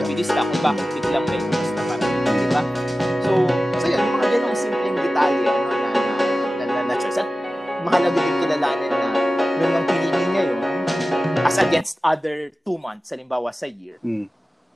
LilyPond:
<<
  \new Staff \with { instrumentName = "Upright piano" } { \time 4/4 \key cis \mixolydian \tempo 4 = 122 << { r1 | r1 | r1 | r2 r8 <dis'' gis''>8 <cis'' fis''>8 <gis' cis''>8~ |
<gis' cis''>8 r2. r8 | r2 r8 gis''8 fis''8 eis''8 | } \\ { <dis' fis' gis' b'>8 <dis' fis' gis' ais'>8 <dis' fis' gis' b'>8 <dis' fis' gis' b'>8 <dis' fis' gis' b'>8 <dis' fis' gis' ais'>8 <dis' fis' gis' b'>8 <dis' fis' gis' b'>8 | <cis' fis' b' cis''>8 <cis' fis' b' dis''>8 <cis' fis' b' cis''>8 <cis' fis' b' dis''>8 <cis' fis' b' dis''>8 <cis' fis' b' dis''>8 <cis' fis' b' cis''>8 <cis' fis' b' dis''>8 | <cis' fis' gis' b' cis''>8 <cis' fis' gis' b' dis''>8 <cis' fis' gis' b' dis''>8 <cis' fis' gis' b' cis''>8 <cis' fis' gis' b' cis''>8 <cis' fis' gis' b' cis''>8 <cis' fis' gis' b' cis''>8 <cis' fis' gis' b' cis''>8 | <cis' fis' gis' b' cis''>8 <cis' fis' gis' b' cis''>8 <cis' fis' gis' b' cis''>8 <cis' fis' gis' b' cis''>8 <cis' fis' gis' b' cis''>8 r4. |
<cis' eis' fis' ais' cis''>8 <cis' eis' fis' ais' cis''>8 <cis' eis' fis' ais' cis''>8 <cis' eis' fis' ais' dis''>8 <cis' eis' fis' ais' cis''>8 <cis' eis' fis' ais' cis''>8 <cis' eis' fis' ais' dis''>8 <cis' eis' fis' ais' cis''>8 | <cis' eis' fis' ais' dis''>8 <cis' eis' fis' ais' cis''>8 <cis' eis' fis' ais' cis''>8 <cis' eis' fis' ais' dis''>8 <cis' eis' fis' ais' dis''>8 <cis' eis' fis' ais' dis''>8 <cis' eis' fis' ais' cis''>8 <cis' eis' fis' ais' dis''>8 | } >> }
  \new Staff \with { instrumentName = "Upright piano" } { \clef bass \time 4/4 \key cis \mixolydian <gis, dis>4 r2. | <b, fis>4. r2 r8 | gis,4. r2 r8 | gis,4. r2 r8 |
cis4. r2 r8 | cis4. r2 r8 | }
  \new Staff \with { instrumentName = "Upright bass" } { \clef bass \time 4/4 \key cis \mixolydian gis,,2~ gis,,8 gis,,4 ais,,8 | b,,2~ b,,8 b,,4. | r1 | r1 |
r1 | r1 | }
  \new DrumStaff \with { instrumentName = "Drums" } \drummode { \time 4/4 hh16 hh16 hh16 hh16 sn16 hh16 hh16 hh16 <hh bd>8 <hh bd>16 hh16 sn16 hh16 hho16 hh16 | hh8 hh16 hh16 sn8 hh16 <hh sn>16 <bd sn>8 tommh16 tommh16 toml8 tomfh16 tomfh16 | r4 r4 r4 r4 | r4 r4 r4 r4 |
r4 r4 r4 r4 | r4 r4 sn16 sn8 tommh16 toml8 tomfh16 tomfh16 | }
>>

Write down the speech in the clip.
nobilista kung bakit biglang may unos na parating Mm. di ba so so yun yung mga ganong simpleng detalye ano na na na, na, na choice at mahalaga din kilalanin na noon nang pinili niya yon as against other two months halimbawa sa year Mm.